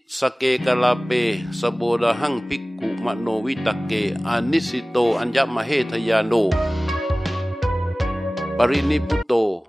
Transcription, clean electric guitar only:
0.58 2.07 D#3 medium
0.58 2.06 F#3 medium
0.58 2.07 C#4 medium
0.58 2.07 D#4 medium
0.58 2.09 A#4 medium
2.06 2.80 F#3 soft
2.06 2.81 C#4 medium
2.06 2.81 D#4 medium
2.06 2.83 A#4 medium
2.80 3.56 F#3 medium
2.80 3.56 C#4 medium
2.80 3.56 D#4 medium
2.80 3.56 A#4 medium
3.55 4.66 F#2 medium
3.55 4.67 C#3 medium
3.55 4.67 E3 medium
3.55 4.68 A#3 medium
3.55 4.67 C#4 medium
3.55 4.66 F#4 medium
4.66 5.02 E3 soft
4.66 5.03 A#3 soft
4.66 5.04 C#4 soft
4.66 5.04 F#4 soft
5.03 5.76 E3 medium
5.03 5.78 A#3 medium
5.03 5.79 C#4 medium
5.03 5.79 F#4 medium
5.77 6.52 E3 medium
5.77 6.52 A#3 medium
5.77 6.53 C#4 medium
5.77 6.53 F#4 medium
6.52 6.89 D#3 medium
6.52 6.89 F#3 medium
6.52 6.89 C#4 medium
6.52 6.89 D#4 medium
6.52 6.90 A#4 medium
6.90 8.00 C#4 soft
6.90 8.00 D#4 soft
8.00 8.74 F#3 medium
8.00 8.75 C#4 medium
8.00 8.75 D#4 medium
8.00 8.76 A#4 medium
8.74 9.23 F#3 medium
8.74 9.23 C#4 soft
8.74 9.23 D#4 medium
8.74 9.23 A#4 medium

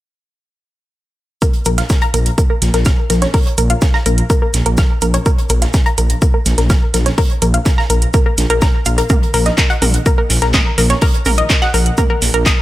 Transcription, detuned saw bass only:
1.66 1.82 A#1 medium
2.14 2.30 A#1 loud
2.62 2.70 A#1 loud
2.74 2.90 A#1 medium
3.10 3.26 A#1 medium
3.58 3.74 A#1 loud
4.06 4.22 A#1 loud
4.54 4.62 A#1 loud
4.66 4.82 A#1 medium
5.02 5.18 A#1 loud
5.50 5.66 A#1 loud
5.98 6.14 A#1 medium
6.46 6.54 A#1 loud
6.58 6.74 A#1 medium
6.94 7.10 A#1 medium
7.42 7.58 A#1 loud
7.90 8.06 A#1 medium
8.38 8.46 A#1 loud
8.50 8.66 A#1 medium
8.86 9.02 A#1 medium
9.34 9.50 A#1 loud
9.82 9.98 A#1 medium
10.30 10.38 A#1 loud
10.42 10.58 A#1 medium
10.78 10.94 A#1 medium
11.26 11.42 A#1 loud
11.74 11.90 A#1 loud
12.22 12.30 A#1 loud
12.34 12.50 A#1 medium

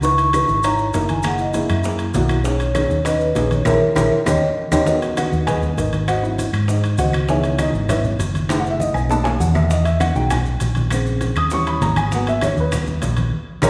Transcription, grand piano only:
0.02 0.24 D#4 medium
0.02 0.24 E4 medium
0.02 0.24 B4 medium
0.33 0.54 D#4 medium
0.33 0.54 E4 medium
0.33 0.55 B4 medium
0.64 0.85 D#4 medium
0.64 0.85 E4 medium
0.64 0.85 C#5 medium
0.93 1.14 D#4 medium
0.93 1.15 E4 medium
0.93 1.15 A#4 medium
1.23 1.44 A#3 medium
1.23 1.45 E4 medium
1.23 1.45 G#4 medium
1.53 1.75 A#3 medium
1.53 1.75 E4 medium
1.53 1.75 G#4 medium
1.84 2.05 A#3 medium
1.84 2.05 E4 medium
1.84 2.05 G#4 medium
2.14 2.35 A#3 medium
2.14 2.35 E4 medium
2.14 2.36 F#4 loud
2.44 2.66 C#4 medium
2.44 2.66 D#4 medium
2.44 2.66 G#4 medium
2.75 2.96 C#4 medium
2.75 2.96 D#4 medium
2.75 2.96 G#4 medium
3.05 3.26 C#4 medium
3.05 3.26 D#4 medium
3.05 3.26 B4 medium
3.36 3.57 C#4 medium
3.36 3.57 D#4 medium
3.36 3.57 G#4 loud
3.66 3.76 E4 loud
3.66 3.76 G#4 medium
3.66 3.76 A#4 loud
3.95 4.05 E4 loud
3.95 4.05 G#4 loud
3.95 4.05 A#4 loud
4.26 4.36 C#4 medium
4.26 4.36 D#4 medium
4.26 4.36 G4 medium
4.72 4.82 C#4 medium
4.72 4.82 D#4 medium
4.72 4.82 G4 medium
4.85 5.29 G#3 soft
4.85 5.29 B3 soft
4.85 5.15 D#4 medium
4.85 5.17 F#4 medium
4.85 5.15 A#4 medium
4.85 5.15 B4 medium
4.85 5.14 D#5 medium
5.17 5.46 F#4 medium
5.17 5.45 B4 medium
5.17 5.45 D#5 medium
5.17 5.45 F#5 medium
5.47 5.75 G#4 medium
5.47 5.75 B4 medium
5.47 5.76 D#5 medium
5.47 5.75 G#5 medium
5.78 6.06 D#4 medium
5.78 6.06 A#4 medium
5.78 6.06 B4 medium
5.78 6.06 D#5 medium
6.08 6.23 F#4 medium
6.08 6.22 C5 medium
6.08 6.22 D#5 medium
6.08 6.22 F#5 medium
6.22 6.43 F#3 medium
6.22 6.43 C4 soft
6.22 6.43 E4 medium
6.69 6.97 D#4 soft
6.69 6.97 G#4 soft
6.69 6.97 C5 soft
6.69 6.97 D#5 medium
6.99 7.27 F#4 medium
6.99 7.27 C5 medium
6.99 7.27 D#5 medium
6.99 7.27 F#5 medium
7.29 8.46 D#3 medium
7.29 8.46 E3 medium
7.29 8.46 B3 medium
7.29 7.58 G#4 medium
7.29 7.58 C#5 medium
7.29 7.58 E5 medium
7.29 7.57 G#5 loud
7.59 7.87 D#4 medium
7.59 7.87 D#5 medium
7.89 7.99 E4 medium
7.89 7.99 B4 medium
7.89 7.98 C#5 medium
7.89 7.98 E5 medium
8.49 8.93 G#3 medium
8.49 8.93 A3 medium
8.49 8.93 E4 medium
8.60 8.70 F#5 medium
8.70 8.80 E5 medium
8.80 8.95 D#5 medium
8.94 9.09 G#5 medium
9.09 9.30 A3 medium
9.09 9.30 C#4 soft
9.09 9.30 D#4 medium
9.09 9.25 A5 loud
9.24 9.39 G#5 loud
9.40 9.55 F#5 medium
9.54 9.69 E5 medium
9.69 9.85 D#5 medium
9.85 10.00 E5 medium
10.00 10.15 F#5 loud
10.15 10.36 F#3 medium
10.15 10.36 G#3 medium
10.15 10.36 D#4 medium
10.15 10.31 G5 medium
10.31 10.40 G#5 medium
10.91 11.49 C#3 medium
10.91 11.49 G#3 soft
10.91 11.49 C4 medium
11.38 11.52 D#6 loud
11.52 11.95 E3 medium
11.52 11.95 G3 soft
11.52 11.96 C#4 medium
11.52 11.67 C#6 loud
11.67 11.82 B5 loud
11.82 11.97 A#5 medium
11.97 12.12 G#5 loud
12.13 12.33 F#3 medium
12.13 12.33 A#3 soft
12.13 12.34 B3 medium
12.13 12.28 F#5 medium
12.28 12.43 E5 loud
12.44 12.58 C#5 medium
12.60 13.30 B4 medium
13.63 13.69 G#4 loud
13.63 13.69 A#4 loud
13.63 13.69 C#5 loud

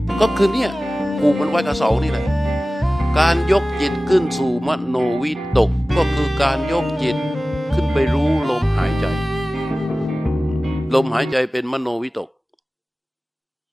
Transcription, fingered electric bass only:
0.09 1.32 A#1 medium
1.72 muted fingered electric bass stroke soft
1.90 2.20 C2 medium
2.27 2.57 D2 medium
2.82 2.97 C2 medium
3.00 4.23 C#2 medium
5.53 5.83 B1 medium
5.90 7.13 C2 medium
7.53 muted fingered electric bass stroke soft
7.71 8.01 D2 medium
8.07 8.37 D#2 medium
8.62 8.80 G#1 medium
8.80 10.03 A1 medium
10.26 10.85 D2 medium

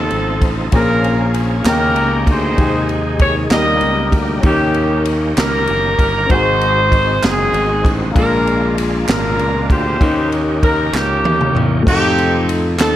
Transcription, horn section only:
0.00 0.70 C4 medium
0.00 0.70 D#4 medium
0.00 0.51 A4 loud
0.75 1.63 C#4 medium
0.75 1.63 F4 medium
0.75 1.32 A#4 medium
1.67 2.56 C#4 medium
1.67 2.56 G4 medium
1.67 2.24 A#4 loud
2.30 3.18 D#4 medium
2.30 3.18 G#4 medium
2.30 2.91 C5 loud
3.22 3.35 C#5 medium
3.53 4.41 G4 medium
3.53 4.41 A#4 medium
3.53 4.18 D#5 loud
4.46 5.34 A#3 medium
4.46 5.34 C#4 medium
4.46 5.03 G4 medium
5.40 6.27 C#4 medium
5.40 6.27 G4 medium
5.40 6.27 A#4 loud
6.31 7.20 D#4 medium
6.31 7.20 F#4 medium
6.31 7.23 C5 loud
7.25 8.13 C4 medium
7.25 8.13 D#4 medium
7.25 7.93 G#4 loud
8.18 9.05 D4 medium
8.18 9.05 F4 medium
8.18 8.74 A#4 loud
9.10 9.98 D4 medium
9.10 9.98 F4 medium
9.10 9.67 A#4 medium
9.71 10.47 G4 medium
9.71 10.32 C5 loud
10.64 10.92 A#4 medium
10.95 11.83 A#3 medium
10.95 11.83 C#4 medium
10.95 11.64 G4 loud
11.88 12.76 C4 medium
11.88 12.76 D#4 medium
11.88 12.45 G4 loud
12.81 12.96 C4 medium
12.81 12.96 D#4 medium
12.81 12.96 A4 loud

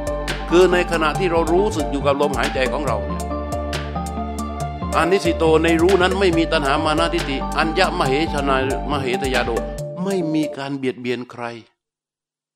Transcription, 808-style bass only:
0.07 1.33 G1 loud
1.37 1.47 G1 loud
1.47 1.70 G1 loud
1.69 1.79 A#2 loud
1.80 2.03 G1 loud
2.01 2.12 G2 loud
2.34 2.54 G1 loud
2.55 2.86 G1 loud
2.88 3.50 D2 loud
3.52 4.78 D2 loud
4.82 5.03 D2 loud
5.25 5.77 D2 loud
5.79 6.00 D2 loud
6.01 6.32 D2 loud
6.33 6.78 G1 loud
6.76 6.88 G2 loud
6.87 6.97 G1 loud
6.98 8.23 G1 loud
8.27 8.37 G1 loud
8.38 8.61 G1 loud
8.60 8.70 A#2 loud
8.70 8.93 G1 loud
8.92 9.02 G2 loud
9.24 9.45 G1 loud
9.46 9.77 G1 loud

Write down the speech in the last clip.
คือในขณะที่เรารู้สึกอยู่กับลมหายใจของเราเนี่ยอนิสิโตในรู้นั้นไม่มีตัณหามานาทิฏฐิอัญญมเหชนามเหทยาโนไม่มีการเบียดเบียนใคร